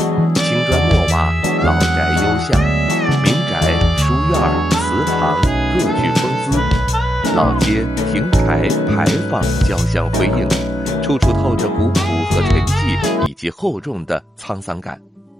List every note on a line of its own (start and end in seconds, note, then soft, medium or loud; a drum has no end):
0.00 0.22 E3 medium
0.00 0.60 F#3 medium
0.00 0.22 G#3 medium
0.00 0.60 G#3 medium
0.00 0.60 B3 medium
0.00 0.22 D4 medium
0.00 0.60 D4 medium
0.00 5.39 E4 medium
0.00 0.22 F#4 medium
0.00 5.38 F#4 medium
0.00 5.38 G#4 medium
0.18 0.65 E3 medium
0.35 1.12 D5 loud
0.35 snare loud
0.35 closed hi-hat medium
0.70 0.88 E2 medium
0.70 0.94 E3 medium
0.70 0.94 G#3 medium
0.70 0.95 D4 medium
0.70 0.95 F#4 medium
0.70 closed hi-hat medium
0.91 1.06 E2 medium
0.91 kick medium
0.91 snare soft
1.07 1.40 E2 medium
1.07 1.58 E5 loud
1.07 closed hi-hat medium
1.43 1.66 E3 medium
1.43 2.16 F#3 medium
1.43 2.16 G#3 medium
1.43 1.67 G#3 medium
1.43 2.16 B3 medium
1.43 2.16 D4 medium
1.43 1.67 D4 medium
1.43 1.68 F#4 medium
1.43 muted fingered electric bass stroke soft
1.43 closed hi-hat medium
1.59 2.50 F#5 loud
1.64 2.43 E2 medium
1.80 snare loud
1.80 closed hi-hat medium
2.15 2.39 E3 medium
2.15 2.39 G#3 medium
2.15 2.40 D4 medium
2.15 2.40 F#4 medium
2.15 closed hi-hat medium
2.52 2.85 D2 medium
2.52 3.50 F#3 medium
2.52 3.50 G#3 medium
2.52 3.50 B3 medium
2.52 3.50 D5 medium
2.52 3.05 E5 loud
2.52 kick loud
2.52 closed hi-hat medium
2.88 3.12 E3 medium
2.88 3.12 G#3 medium
2.88 3.12 D4 medium
2.88 3.13 F#4 medium
2.88 closed hi-hat medium
3.05 3.56 C#3 medium
3.05 3.29 D5 loud
3.11 snare soft
3.26 4.04 D5 medium
3.26 snare loud
3.26 closed hi-hat medium
3.61 3.79 E2 medium
3.61 3.84 E3 medium
3.61 3.85 G#3 medium
3.61 3.85 D4 medium
3.61 3.85 F#4 medium
3.61 closed hi-hat medium
3.81 3.96 E2 medium
3.81 kick medium
3.97 4.54 D2 medium
3.97 closed hi-hat medium
4.02 4.73 C#5 loud
4.34 4.57 E3 medium
4.34 5.07 F#3 medium
4.34 4.57 G#3 medium
4.34 5.07 G#3 medium
4.34 5.07 B3 medium
4.34 5.07 D4 medium
4.34 4.58 D4 medium
4.34 4.58 F#4 medium
4.34 closed hi-hat medium
4.54 5.33 E2 medium
4.71 5.48 B4 medium
4.71 snare loud
4.71 closed hi-hat medium
5.06 5.29 E3 medium
5.06 5.30 G#3 medium
5.06 5.30 D4 medium
5.06 5.30 F#4 medium
5.06 closed hi-hat medium
5.42 5.75 B1 medium
5.42 6.40 F#3 medium
5.42 6.40 A3 medium
5.42 11.18 C#4 medium
5.42 6.40 C#4 medium
5.42 11.18 D#4 medium
5.42 6.40 D#4 medium
5.42 11.18 B4 medium
5.42 kick loud
5.42 closed hi-hat medium
5.46 5.81 G#4 medium
5.79 6.02 B2 medium
5.79 6.02 D#3 medium
5.79 6.03 A3 medium
5.79 6.03 C#4 medium
5.79 closed hi-hat medium
5.84 6.50 A4 medium
5.98 6.45 B2 medium
6.15 snare loud
6.15 closed hi-hat medium
6.51 6.69 B1 medium
6.51 6.75 B2 medium
6.51 6.75 D#3 medium
6.51 6.75 A3 medium
6.51 6.75 C#4 medium
6.51 closed hi-hat medium
6.56 6.88 B4 medium
6.71 6.86 B1 medium
6.71 kick medium
6.71 snare soft
6.87 7.20 B1 medium
6.87 closed hi-hat medium
6.94 7.59 B4 medium
7.23 7.47 B2 medium
7.23 7.47 D#3 medium
7.23 7.97 F#3 medium
7.23 7.47 A3 medium
7.23 7.97 A3 medium
7.23 7.97 C#4 medium
7.23 7.48 C#4 medium
7.23 7.97 D#4 medium
7.23 muted fingered electric bass stroke soft
7.23 snare soft
7.23 closed hi-hat medium
7.43 8.22 B1 medium
7.61 snare loud
7.61 closed hi-hat medium
7.97 8.19 B2 medium
7.97 8.20 D#3 medium
7.97 8.20 A3 medium
7.97 8.20 C#4 loud
7.97 closed hi-hat medium
8.33 8.65 A1 medium
8.33 9.30 F#3 medium
8.33 9.30 C#4 medium
8.33 9.30 D#4 medium
8.33 9.30 A4 medium
8.33 kick loud
8.33 closed hi-hat medium
8.69 8.92 B2 medium
8.69 8.92 D#3 medium
8.69 8.92 A3 medium
8.69 8.93 C#4 medium
8.69 closed hi-hat medium
8.89 9.35 G#2 medium
9.06 snare loud
9.06 closed hi-hat medium
9.41 9.58 B1 medium
9.41 9.64 B2 medium
9.41 9.64 D#3 medium
9.41 9.65 A3 medium
9.41 9.65 C#4 medium
9.41 open hi-hat medium
9.61 9.76 B1 medium
9.61 kick medium
9.77 10.32 A1 medium
9.77 closed hi-hat medium
10.13 10.36 B2 medium
10.13 10.37 D#3 medium
10.13 10.86 F#3 medium
10.13 10.86 A3 medium
10.13 10.37 A3 medium
10.13 10.86 C#4 medium
10.13 10.37 C#4 loud
10.13 10.86 D#4 medium
10.13 closed hi-hat medium
10.32 11.12 B1 medium
10.50 snare loud
10.50 closed hi-hat medium
10.86 11.09 B2 medium
10.86 11.09 D#3 medium
10.86 11.10 A3 medium
10.86 11.10 C#4 medium
10.86 closed hi-hat medium
11.22 11.54 F#1 medium
11.22 12.19 G#3 medium
11.22 13.26 A#3 medium
11.22 12.19 A#3 medium
11.22 12.19 C#4 medium
11.22 13.26 E4 medium
11.22 12.19 E4 medium
11.22 13.26 G#4 medium
11.22 kick loud
11.22 closed hi-hat medium
11.58 11.81 F#3 medium
11.58 11.81 A#3 medium
11.58 11.82 E4 medium
11.58 11.82 G#4 loud
11.58 closed hi-hat medium
11.78 12.25 F#2 medium
11.95 12.47 G#4 medium
11.95 snare loud
11.95 closed hi-hat medium
12.30 12.48 F#1 medium
12.30 12.53 F#3 medium
12.30 12.54 A#3 medium
12.30 12.54 E4 medium
12.30 12.54 G#4 medium
12.30 closed hi-hat medium
12.47 12.65 F#1 medium
12.47 12.64 F#4 medium
12.47 kick medium
12.67 12.99 F#1 medium
12.67 13.13 A#4 medium
12.67 closed hi-hat medium
13.02 13.25 F#3 medium
13.02 13.26 G#3 medium
13.02 13.26 A#3 medium
13.02 13.26 C#4 medium
13.02 13.26 E4 medium
13.02 13.26 G#4 medium
13.02 muted fingered electric bass stroke soft
13.02 snare soft
13.02 closed hi-hat medium
13.19 13.26 F#1 medium
13.19 13.26 C#5 medium